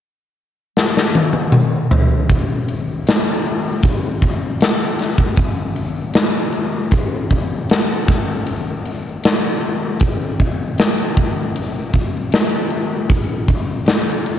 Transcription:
0.77 snare medium
0.97 snare medium
1.15 high tom medium
1.33 high tom medium
1.52 mid tom medium
1.91 floor tom medium
2.29 kick medium
2.29 open hi-hat medium
2.68 open hi-hat soft
3.07 snare loud
3.07 open hi-hat medium
3.46 open hi-hat soft
3.83 kick medium
3.83 open hi-hat medium
4.22 kick medium
4.22 open hi-hat soft
4.61 snare medium
4.61 open hi-hat medium
4.99 snare soft
4.99 open hi-hat soft
5.18 kick medium
5.36 kick medium
5.36 open hi-hat medium
5.76 open hi-hat soft
6.14 snare loud
6.14 open hi-hat medium
6.53 open hi-hat soft
6.91 kick loud
6.91 open hi-hat medium
7.30 kick medium
7.30 open hi-hat soft
7.70 snare medium
7.70 open hi-hat medium
8.08 kick medium
8.08 snare soft
8.08 open hi-hat soft
8.47 open hi-hat medium
8.86 open hi-hat soft
9.24 snare loud
9.24 open hi-hat medium
9.61 open hi-hat soft
10.00 kick loud
10.00 open hi-hat medium
10.40 kick medium
10.40 open hi-hat soft
10.78 snare loud
10.78 open hi-hat medium
11.17 kick loud
11.17 open hi-hat soft
11.56 open hi-hat medium
11.93 kick medium
11.93 open hi-hat soft
12.32 snare loud
12.32 open hi-hat medium
12.70 open hi-hat soft
13.10 kick loud
13.10 open hi-hat medium
13.48 kick medium
13.48 open hi-hat soft
13.86 snare medium
13.86 open hi-hat medium
14.26 open hi-hat soft

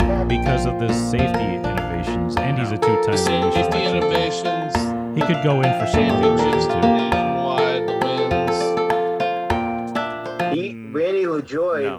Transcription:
0.00 0.69 A#1 loud
0.00 0.88 A#2 medium
0.00 0.62 C4 medium
0.00 0.50 F4 medium
0.00 0.45 C5 medium
0.00 calabash thump medium
0.00 calabash click medium
0.16 calabash click soft
0.30 1.23 G5 medium
0.46 1.18 F3 medium
0.46 1.65 C5 medium
0.88 1.47 A#1 medium
0.88 2.06 A#2 medium
1.18 2.36 F3 medium
1.18 calabash thump medium
1.34 2.61 A#4 medium
1.34 calabash click medium
1.64 2.20 A#1 medium
1.64 3.32 D4 medium
1.77 2.77 F5 medium
1.77 calabash click medium
1.94 calabash click soft
2.07 2.42 A#2 medium
2.07 calabash click soft
2.37 3.54 F3 medium
2.37 3.48 D5 medium
2.37 calabash thump medium
2.37 calabash click medium
2.82 3.41 A4 medium
2.82 3.48 A#4 medium
2.82 calabash click medium
3.12 4.54 G4 medium
3.12 calabash click soft
3.26 5.06 C4 medium
3.26 calabash click medium
3.42 3.72 A4 medium
3.56 4.79 F3 medium
3.56 calabash thump medium
3.56 calabash click soft
3.72 4.01 A4 medium
3.72 calabash click medium
3.85 4.96 D5 medium
3.85 calabash click soft
4.01 4.81 A4 medium
4.15 4.45 F4 medium
4.15 calabash click medium
4.45 5.27 F4 medium
4.45 5.64 C5 medium
4.62 calabash click soft
4.75 5.93 A#2 medium
4.75 calabash thump medium
4.75 calabash click medium
5.21 6.38 D4 medium
5.21 5.69 E5 medium
5.21 calabash click medium
5.34 5.63 F5 medium
5.50 6.43 G5 medium
5.50 calabash click soft
5.63 7.11 F3 medium
5.63 6.63 F5 medium
5.63 calabash click medium
5.80 6.75 E5 medium
5.93 7.17 A#2 medium
5.93 6.22 A4 medium
5.93 calabash thump medium
5.93 calabash click soft
6.10 6.52 G4 medium
6.10 calabash click medium
6.23 6.88 A4 medium
6.23 calabash click soft
6.39 8.07 D4 medium
6.39 7.57 A#4 medium
6.53 6.82 G4 medium
6.53 calabash click medium
6.69 6.98 F4 medium
6.82 7.64 A#3 medium
6.82 7.87 G4 medium
6.98 8.50 F4 medium
6.98 calabash click soft
7.12 8.30 F3 medium
7.12 8.23 D5 medium
7.12 calabash thump medium
7.12 calabash click medium
7.58 8.17 A4 medium
7.58 8.23 A#4 medium
7.58 calabash click medium
7.88 9.29 G4 medium
7.88 calabash click soft
8.01 9.81 C4 medium
8.01 calabash click medium
8.17 8.47 A4 medium
8.31 9.55 F3 medium
8.31 calabash thump medium
8.31 calabash click soft
8.47 8.76 A4 medium
8.47 calabash click soft
8.60 9.71 D5 medium
8.60 calabash click soft
8.77 9.56 A4 medium
8.90 9.19 F4 medium
8.90 calabash click medium
9.20 10.02 F4 medium
9.20 10.25 C5 medium
9.37 calabash click soft
9.50 10.54 A#2 medium
9.50 10.43 G5 medium
9.50 calabash thump medium
9.50 calabash click medium
9.95 10.54 D4 medium
9.95 10.45 E5 medium
9.95 calabash click soft
10.26 10.54 C5 medium
10.39 10.54 F3 medium
10.39 calabash click medium

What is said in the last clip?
yeah, because of the safety innovations, and he's a two-time The nationwide safety champion. innovations. He could go in for some other reason too. Nationwide, the wins. He Randy LaJoie no.